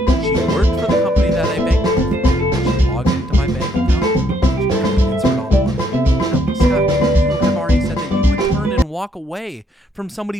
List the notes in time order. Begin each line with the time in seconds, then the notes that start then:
0.07 A1 C4 E4, kick, snare, low agogo, shekere
0.23 A4
0.35 E2 E4 A4 C5, snare, shekere
0.48 D4 C5, snare, high conga, low agogo, shekere
0.62 E4, kick, shekere
0.76 E5, snare
0.88 A2 C4 B4, snare, low conga, low agogo
0.92 D5
1.16 A1 A3 C4, kick, shekere
1.29 snare, high conga
1.43 A4 C5, snare, low agogo, shekere
1.57 A2 B3 E5, shekere
1.70 E4 A4 C5, kick, shekere
1.84 A4, snare, low conga, low agogo
1.97 G1 C4 F4 A4, low conga, shekere
2.11 C5, high conga
2.23 F1 C4 F4, kick, snare, low agogo, shekere
2.39 A4
2.52 C2 F4, snare, shekere
2.65 D4 C5, snare, high conga, low agogo, shekere
2.79 F4, kick, shekere
3.05 F2 C4, snare, high conga, low conga, low agogo, shekere
3.32 F1 A3 F4, kick, shekere
3.47 snare, high conga
3.60 snare, low agogo, shekere
3.74 F2 B3 F5, shekere
3.87 F4, kick, snare, high conga, shekere
4.02 A4, snare, high conga, low agogo
4.15 C2 C4, low conga, shekere
4.29 C5, low conga
4.42 C2 C4 E4, kick, snare, low agogo, shekere
4.57 G4
4.70 G2 E4 A4 C5, snare, shekere
4.84 D4 C5, snare, high conga, low agogo, shekere
4.97 E4, kick, shekere
5.12 E5
5.23 C3 C4 C5 E5, snare, low conga, low agogo, shekere
5.50 C2 A3 E4 G4 D5, kick, shekere
5.66 snare, high conga
5.78 A4 C5, snare, low agogo, shekere
5.92 C3 B3 E5, shekere
6.06 E4, kick, snare, shekere
6.20 E4, snare, low conga, low agogo
6.33 D2 C4, low conga, shekere
6.48 C5, high conga
6.60 G1 B3 D4 B4 D5, kick, snare, low agogo, shekere
6.75 G4
6.88 D2 D4, snare, shekere
7.00 C4 B4, snare, high conga, low agogo, shekere
7.15 D4, kick, shekere
7.29 D5, snare
7.40 G2 B3, snare, low conga, low agogo, shekere
7.69 G1 B3 D4, kick, shekere
7.84 snare, high conga
7.96 snare, low agogo
8.10 G2 B3 D5, shekere
8.23 D4, kick, shekere
8.38 G4, snare, low agogo
8.50 D2 C4, low conga, shekere
8.65 B4, high conga
8.77 A1 C4, kick, snare, low agogo, shekere